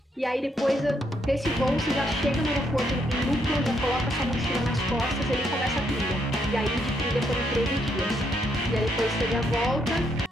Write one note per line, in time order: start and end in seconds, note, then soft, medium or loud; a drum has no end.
0.58 snare medium
0.69 snare medium
0.79 high tom medium
0.90 high tom medium
1.01 mid tom medium
1.12 mid tom medium
1.24 floor tom medium
1.45 1.56 D#1 medium
1.45 1.56 D#2 medium
1.45 1.56 A#2 loud
1.45 kick medium
1.45 open hi-hat medium
1.57 1.67 D#1 medium
1.57 1.66 D#2 medium
1.57 1.66 A#2 medium
1.57 kick medium
1.67 1.78 D#1 medium
1.67 1.78 D#2 medium
1.67 1.78 A#2 medium
1.67 kick medium
1.79 2.10 A1 medium
1.79 2.11 A2 medium
1.79 2.11 E3 loud
1.79 2.12 A3 loud
1.79 kick medium
1.90 snare loud
1.90 open hi-hat medium
2.12 2.22 F#1 medium
2.12 2.22 F#2 medium
2.12 2.23 C#3 medium
2.12 kick medium
2.23 2.33 D#1 medium
2.23 2.33 D#2 medium
2.23 2.33 A#2 medium
2.23 kick medium
2.34 2.44 D#1 medium
2.34 2.45 D#2 medium
2.34 2.44 A#2 medium
2.34 kick medium
2.34 open hi-hat medium
2.45 2.55 A1 medium
2.45 2.55 A2 medium
2.45 2.56 E3 loud
2.45 kick medium
2.56 2.77 D#1 medium
2.56 2.74 D#2 medium
2.56 2.74 A#2 medium
2.56 kick medium
2.78 2.89 D#1 medium
2.78 2.89 D#2 medium
2.78 2.89 A#2 loud
2.78 snare loud
2.78 open hi-hat medium
2.89 3.10 D#1 medium
2.89 3.07 D#2 medium
2.89 3.08 A#2 medium
2.89 kick medium
3.11 3.21 F#1 loud
3.11 3.22 F#2 medium
3.11 3.22 C#3 medium
3.11 kick loud
3.22 3.33 D#1 medium
3.22 3.33 D#2 medium
3.22 3.33 A#2 medium
3.22 kick medium
3.22 open hi-hat medium
3.33 3.44 D#1 medium
3.33 3.45 D#2 medium
3.33 3.45 A#2 medium
3.33 kick medium
3.44 3.55 G#1 loud
3.44 3.55 G#2 medium
3.44 3.56 D#3 loud
3.44 kick medium
3.55 3.66 D#1 medium
3.55 3.66 D#2 medium
3.55 3.67 A#2 medium
3.55 kick medium
3.66 3.77 D#1 medium
3.66 3.78 D#2 medium
3.66 3.78 A#2 medium
3.66 snare loud
3.66 open hi-hat medium
3.78 3.98 E1 medium
3.78 4.00 E2 medium
3.78 4.00 B2 medium
3.78 4.00 E3 medium
3.78 kick loud
4.00 4.10 D#1 medium
4.00 4.11 D#2 medium
4.00 4.10 A#2 medium
4.00 kick loud
4.10 4.21 G#1 medium
4.10 4.21 G#2 medium
4.10 4.22 D#3 loud
4.10 kick medium
4.10 open hi-hat medium
4.21 4.33 D#1 medium
4.21 4.33 D#2 medium
4.21 4.33 A#2 medium
4.21 kick medium
4.33 4.44 D#1 medium
4.33 4.45 D#2 medium
4.33 4.43 A#2 medium
4.33 kick medium
4.44 4.55 A#1 medium
4.44 4.55 A#2 medium
4.44 4.55 F3 loud
4.44 kick medium
4.55 4.65 D#1 medium
4.55 4.66 D#2 medium
4.55 4.66 A#2 medium
4.55 snare loud
4.55 open hi-hat medium
4.66 4.77 D#1 medium
4.66 4.78 D#2 medium
4.66 4.78 A#2 medium
4.66 kick medium
4.77 4.88 B1 medium
4.77 4.88 B2 medium
4.77 4.89 F#3 loud
4.77 kick medium
4.88 4.99 D#1 medium
4.88 5.00 D#2 medium
4.88 5.00 A#2 medium
4.88 kick medium
5.00 5.10 C#2 medium
5.00 5.10 C#3 medium
5.00 5.10 G#3 loud
5.00 kick loud
5.00 open hi-hat medium
5.11 5.21 C#2 medium
5.11 5.22 C#3 medium
5.11 5.22 G#3 medium
5.11 kick medium
5.22 5.32 C#2 medium
5.22 5.33 C#3 medium
5.22 5.33 G#3 medium
5.22 kick medium
5.33 5.64 F#2 medium
5.33 5.66 F#3 medium
5.33 5.66 C#4 medium
5.33 5.66 F#4 loud
5.33 kick medium
5.44 snare loud
5.44 open hi-hat medium
5.66 5.77 D#2 medium
5.66 5.76 D#3 medium
5.66 5.77 A#3 medium
5.66 kick medium
5.78 5.88 C#2 medium
5.78 5.87 C#3 medium
5.78 5.87 G#3 medium
5.78 kick medium
5.88 5.99 C#2 medium
5.88 6.00 C#3 medium
5.88 5.99 G#3 medium
5.88 kick medium
5.88 open hi-hat medium
5.99 6.10 F#2 medium
5.99 6.10 F#3 medium
5.99 6.10 C#4 loud
5.99 kick medium
6.11 6.31 C#2 medium
6.11 6.28 C#3 medium
6.11 6.29 G#3 medium
6.11 kick medium
6.32 6.43 C#2 loud
6.32 6.43 C#3 medium
6.32 6.43 G#3 medium
6.32 snare loud
6.32 open hi-hat medium
6.44 6.65 C#2 medium
6.44 6.62 C#3 medium
6.44 6.62 G#3 medium
6.44 kick medium
6.66 6.77 D#2 loud
6.66 6.76 D#3 medium
6.66 6.77 A#3 loud
6.66 kick loud
6.77 6.88 C#2 medium
6.77 6.88 C#3 medium
6.77 6.88 G#3 medium
6.77 kick medium
6.77 open hi-hat medium
6.89 6.99 C#2 medium
6.89 7.00 C#3 medium
6.89 6.99 G#3 medium
6.89 kick medium
7.00 7.10 F#2 loud
7.00 7.10 F#3 medium
7.00 7.10 C#4 medium
7.00 kick medium
7.10 7.21 C#2 medium
7.10 7.21 C#3 medium
7.10 7.21 G#3 medium
7.10 kick medium
7.22 7.33 C#2 medium
7.22 7.31 C#3 medium
7.22 7.31 G#3 medium
7.22 snare loud
7.22 open hi-hat medium
7.32 7.53 C#2 medium
7.32 7.54 C#3 medium
7.32 7.54 G#3 medium
7.32 7.54 C#4 medium
7.32 kick loud
7.55 7.65 C#2 medium
7.55 7.66 C#3 medium
7.55 7.66 G#3 medium
7.55 kick loud
7.66 7.76 F#2 medium
7.66 7.76 F#3 medium
7.66 7.76 C#4 loud
7.66 kick medium
7.66 open hi-hat soft
7.77 7.87 C#2 medium
7.77 7.86 C#3 medium
7.77 7.87 G#3 medium
7.77 kick medium
7.87 7.98 C#2 medium
7.87 7.99 C#3 soft
7.87 7.98 G#3 medium
7.87 kick medium
7.99 8.09 G#2 medium
7.99 8.09 G#3 medium
7.99 8.10 D#4 loud
7.99 kick medium
8.10 8.21 C#2 medium
8.10 8.20 C#3 medium
8.10 8.21 G#3 medium
8.10 snare loud
8.10 open hi-hat medium
8.21 8.32 C#2 medium
8.21 8.32 C#3 medium
8.21 8.32 G#3 medium
8.21 kick medium
8.32 8.42 G#2 medium
8.32 8.43 G#3 medium
8.32 8.43 D#4 medium
8.32 kick medium
8.43 8.53 C#2 medium
8.43 8.55 C#3 medium
8.43 8.55 G#3 medium
8.43 kick medium
8.55 8.65 D#1 medium
8.55 8.66 D#2 medium
8.55 8.66 A#2 loud
8.55 kick medium
8.55 open hi-hat medium
8.65 8.76 D#1 medium
8.65 8.76 D#2 medium
8.65 8.76 A#2 medium
8.65 kick medium
8.76 8.87 D#1 medium
8.76 8.88 D#2 medium
8.76 8.87 A#2 medium
8.76 kick medium
8.87 9.18 A1 medium
8.87 9.20 A2 medium
8.87 9.20 E3 medium
8.87 9.20 A3 loud
8.87 kick medium
8.98 snare loud
8.98 open hi-hat medium
9.20 9.31 F#1 medium
9.20 9.31 F#2 medium
9.20 9.31 C#3 loud
9.20 kick loud
9.31 9.42 D#1 medium
9.31 9.41 D#2 medium
9.31 9.41 A#2 medium
9.31 kick medium
9.42 9.53 D#1 medium
9.42 9.53 D#2 medium
9.42 9.53 A#2 medium
9.42 kick medium
9.42 open hi-hat medium
9.54 9.64 A1 medium
9.54 9.64 A2 medium
9.54 9.64 E3 loud
9.54 kick medium
9.64 9.85 D#1 medium
9.64 9.82 D#2 medium
9.64 9.82 A#2 medium
9.64 kick medium
9.86 9.97 D#1 medium
9.86 9.96 D#2 medium
9.86 9.96 A#2 medium
9.86 snare loud
9.86 open hi-hat medium
9.97 10.18 D#1 medium
9.97 10.15 D#2 medium
9.97 10.15 A#2 medium
9.97 kick medium
10.19 10.26 F#1 medium
10.19 10.26 F#2 medium
10.19 10.26 C#3 medium
10.19 kick medium